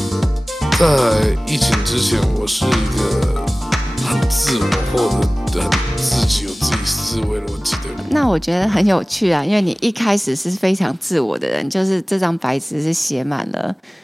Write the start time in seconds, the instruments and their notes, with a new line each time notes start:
0.11 fingered electric bass G2, tine electric piano A#3 D4 F4 A4, tambourine, shaker
0.22 tine electric piano A#3 F4, kick, closed hi-hat, tambourine, shaker
0.36 closed hi-hat, tambourine
0.48 analog polysynth C5, open hi-hat, shaker
0.60 fingered electric bass D2, tine electric piano A#3 D4 F4 G4, analog polysynth A#4, tambourine, low conga, shaker
0.73 fingered electric bass G1, kick, clap, closed hi-hat, shaker
0.86 closed hi-hat, tambourine
0.97 tine electric piano A#3 D4 F4 A4, muted fingered electric bass stroke, open hi-hat, high woodblock, shaker
1.10 fingered electric bass G1, closed hi-hat, tambourine, high conga, shaker
1.23 fingered electric bass D2, kick, closed hi-hat, shaker
1.35 tine electric piano A#3 D4 F4 A4, tambourine
1.48 open hi-hat, high conga, shaker
1.61 fingered electric bass C2, tine electric piano A#3 D4 F4 A#4, tambourine, high conga, low conga, shaker
1.73 kick, clap, closed hi-hat, shaker
1.86 fingered electric bass G1, tambourine, low conga
1.98 fingered electric bass G2, open hi-hat, shaker
2.11 fingered electric bass G1, tine electric piano A#3 D4 F4 A4, open hi-hat, tambourine, shaker
2.23 fingered electric bass C2, tine electric piano D4 F4 G4, kick, closed hi-hat, tambourine, shaker
2.36 closed hi-hat, tambourine
2.47 open hi-hat, high conga, shaker
2.61 fingered electric bass G2, tine electric piano A#3 D4 F4 G4, analog polysynth C5, tambourine, low conga, shaker
2.72 fingered electric bass C2, kick, clap, closed hi-hat, tambourine, shaker
2.86 closed hi-hat, tambourine
2.97 tine electric piano A#3 D4 F4 G4, open hi-hat, shaker
3.11 fingered electric bass C2, closed hi-hat, tambourine, high conga, shaker
3.22 fingered electric bass C3, kick, closed hi-hat, tambourine, shaker
3.36 tine electric piano A#3 D4 F4 G4, tambourine, high woodblock
3.47 fingered electric bass G2, kick, open hi-hat, high conga, shaker
3.61 tine electric piano A#3 D4 F4 A4, tambourine, low conga, shaker
3.72 kick, clap, closed hi-hat, tambourine, shaker
3.86 tambourine, low conga
3.97 fingered electric bass C3, open hi-hat, high conga, shaker
4.10 fingered electric bass C3, tine electric piano A#3 D4 F4 G4, analog polysynth A#4, tambourine, shaker
4.22 tine electric piano A#3 D4 F4 G4, kick, closed hi-hat, tambourine, shaker
4.35 closed hi-hat, tambourine
4.48 clap, open hi-hat, high conga, shaker
4.61 fingered electric bass G2, tine electric piano A#3 D4 F4 G4, analog polysynth C5, tambourine, low conga, high woodblock, shaker
4.72 fingered electric bass C2, kick, clap, closed hi-hat, shaker
4.86 closed hi-hat, tambourine
4.97 tine electric piano A#3 D4 F4 G4, muted fingered electric bass stroke, open hi-hat, high woodblock, shaker
5.11 fingered electric bass C2, closed hi-hat, tambourine, high conga, shaker
5.22 fingered electric bass G2, kick, closed hi-hat, tambourine, shaker
5.36 tine electric piano A#3 D4 F4 G4, tambourine
5.47 kick, open hi-hat, high conga, shaker
5.60 fingered electric bass F2, tine electric piano A#3 D4 F4 A4, closed hi-hat, tambourine, high conga, low conga, shaker
5.72 kick, clap, closed hi-hat, shaker
5.86 fingered electric bass C2, tambourine, low conga
5.98 fingered electric bass C3, open hi-hat, shaker
6.11 fingered electric bass C2, tine electric piano A#3 D4 F4 G4, open hi-hat, tambourine, shaker
6.22 fingered electric bass G1, tine electric piano F4 A4, kick, crash, tambourine
6.36 tambourine
6.48 open hi-hat, high conga
6.61 fingered electric bass D2, tine electric piano A#3 D4 F4 G4, tambourine, low conga
6.73 fingered electric bass G1, kick, clap
6.87 tambourine
6.98 tine electric piano A#3 D4 F4 A4, open hi-hat
7.12 fingered electric bass G1, tambourine, high conga
7.23 fingered electric bass G2, kick, tambourine
7.36 tine electric piano A#3 D4 F4 A4, tambourine
7.48 fingered electric bass D2, kick, open hi-hat, high conga
7.61 tine electric piano A#3 D4 F4 A#4, tambourine, low conga
7.73 kick, clap
7.86 tambourine, low conga
7.98 fingered electric bass G2, open hi-hat, high conga
8.11 fingered electric bass G2, tine electric piano A#3 D4 F4 A4, tambourine
8.23 kick
8.37 tambourine
8.48 open hi-hat
8.61 fingered electric bass D2, tine electric piano A#3 D4 F4 G4, tambourine, low conga
8.73 fingered electric bass G1, kick, clap
8.97 tine electric piano A#3 D4 F4 A4, muted fingered electric bass stroke, open hi-hat
9.11 fingered electric bass G1, tambourine, high conga
9.23 fingered electric bass D2, kick
9.36 tine electric piano A#3 D4 F4 A4
9.48 open hi-hat
9.61 fingered electric bass C2, tine electric piano A#3 D4 F4 A#4, tambourine, high conga, low conga
9.72 kick, clap, tambourine
9.86 fingered electric bass G1, tambourine, low conga
9.98 fingered electric bass G2, open hi-hat
10.11 fingered electric bass G1, tine electric piano A#3 D4 F4 A4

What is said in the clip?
在疫情之前，我是一个很自我或者很自己有自己思维逻辑的人。那我觉得很有趣啊，因为你一开始是非常自我的人，就是这张白纸是写满了